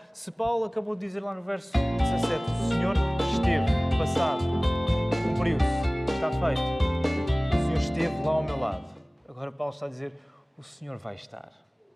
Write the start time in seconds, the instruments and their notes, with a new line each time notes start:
1.74 picked electric bass A#1, steel-string acoustic guitar A#2 F3 A#3 C#4 G4, clean electric guitar C#4 F4, kick, closed hi-hat
1.99 clean electric guitar E4 G4, kick, closed hi-hat
2.23 steel-string acoustic guitar F3 A#3 C#4 G4, clean electric guitar F4 A4, snare, closed hi-hat
2.47 picked electric bass A#1, closed hi-hat
2.59 steel-string acoustic guitar A#3 C#4 G4
2.71 clean electric guitar G4 A#4, closed hi-hat
2.95 picked electric bass C#2, steel-string acoustic guitar F3 A#3 C#4 G4, clean electric guitar G4 A#4, kick, snare, closed hi-hat
3.19 clean electric guitar F4 A4, snare, closed hi-hat
3.32 steel-string acoustic guitar A#2 F3 A#3 C#4 G4
3.43 picked electric bass G1, clean electric guitar E4 G4, kick, closed hi-hat
3.67 picked electric bass F1, steel-string acoustic guitar F2 C3 F3 A3 C4 G4, clean electric guitar C4 F4, kick, closed hi-hat
3.91 clean electric guitar E4 G4, kick, closed hi-hat
4.15 steel-string acoustic guitar F3 A3 C4 G4, clean electric guitar F4 A4, snare, closed hi-hat
4.39 picked electric bass F1, closed hi-hat
4.52 steel-string acoustic guitar F3 A3 C4 G4
4.63 clean electric guitar A4 C5, kick, closed hi-hat
4.87 picked electric bass A1, steel-string acoustic guitar F3 A3 C4 G4, clean electric guitar A4 C5, kick, snare, closed hi-hat
5.11 clean electric guitar F4 A4, snare, closed hi-hat
5.23 steel-string acoustic guitar F2 C3 F3 A3 C4 G4
5.35 picked electric bass A#1, closed hi-hat
5.60 picked electric bass C2, steel-string acoustic guitar C3 G3 C4 D4 G4, clean electric guitar D4 G4, kick, closed hi-hat
5.83 clean electric guitar F4 A4, kick, closed hi-hat
6.07 steel-string acoustic guitar G3 C4 D4 G4, clean electric guitar G4 A#4, snare, closed hi-hat
6.32 picked electric bass C2, closed hi-hat
6.44 steel-string acoustic guitar C4 D4 G4
6.56 clean electric guitar G4 C5, closed hi-hat
6.80 picked electric bass E2, steel-string acoustic guitar G3 C4 D4 G4, clean electric guitar A4 C5, kick, snare, closed hi-hat
7.04 clean electric guitar D4 A4, snare, closed hi-hat
7.16 steel-string acoustic guitar C3 G3 C4 D4 G4
7.27 picked electric bass C2, clean electric guitar E4 G4, kick, closed hi-hat
7.52 picked electric bass D2, steel-string acoustic guitar D3 F3 A3 C4 F4, clean electric guitar D4 F4, kick, closed hi-hat
7.75 clean electric guitar D4 F4, kick, closed hi-hat
7.99 steel-string acoustic guitar F3 A3 C4 F4, clean electric guitar D4 G4, snare, closed hi-hat
8.24 picked electric bass D2, closed hi-hat
8.35 steel-string acoustic guitar A3 C4 F4
8.48 clean electric guitar D4 F4, kick, closed hi-hat
8.71 picked electric bass F2, steel-string acoustic guitar F3 A3 C4 F4, clean electric guitar E4 G4, kick, snare, closed hi-hat
8.95 clean electric guitar D4 F4, snare, closed hi-hat
9.07 steel-string acoustic guitar D3 F3 A3 C4 F4
9.20 picked electric bass C2, kick, closed hi-hat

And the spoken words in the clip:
Se Paulo acabou de dizer lá no verso 17, o Senhor esteve, passado, cumpriu-se, está feito. O Senhor esteve lá ao meu lado. Agora Paulo está a dizer: o Senhor vai estar.